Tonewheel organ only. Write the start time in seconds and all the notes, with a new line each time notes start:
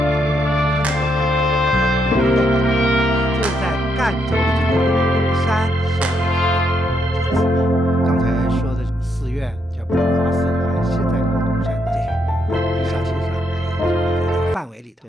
Already playing: A4 D5 F5 D6
2.14 A#3 E5 G5 C6
4.73 A4 C5 F5
7.31 F3 A3 C4
9.92 F3 A3 C4
11.24 F3 A3 C4
12.54 A4 C5 E5 C6
13.82 D#5